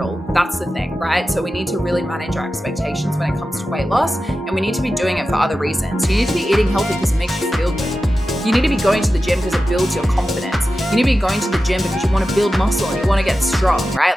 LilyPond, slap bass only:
\new Staff \with { instrumentName = "Slap bass" } { \clef bass \time 4/4 \key aes \mixolydian \tempo 4 = 120 e,8 e,,8 e,8 e,,8 e,8 e,,8 e,8 aes,,8 | aes,8 aes,,8 aes,8 aes,,8 aes,8 aes,,8 aes,8 aes,,8 | ges,8 ges,,8 ges,8 ges,,8 ges,8 ges,,8 ges,8 ges,,8 | aes,8 aes,,8 aes,8 aes,,8 aes,8 aes,,8 aes,8 e,,8 |
e,8 e,,8 e,8 e,,8 e,8 e,,8 e,8 aes,,8 | aes,8 aes,,8 aes,8 aes,,8 aes,8 aes,,8 aes,8 aes,,8 | ges,8 ges,,8 ges,8 ges,,8 ges,8 ges,,8 ges,8 ges,,8 | }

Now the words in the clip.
all. That's the thing, right? So we need to really manage our expectations when it mm. comes to weight loss and we need to be doing it for other reasons. You need to be eating healthy because it makes you feel good. You need to be going to the gym because it builds your confidence. You need to be going to the gym because you want to build muscle and you want to get strong, right?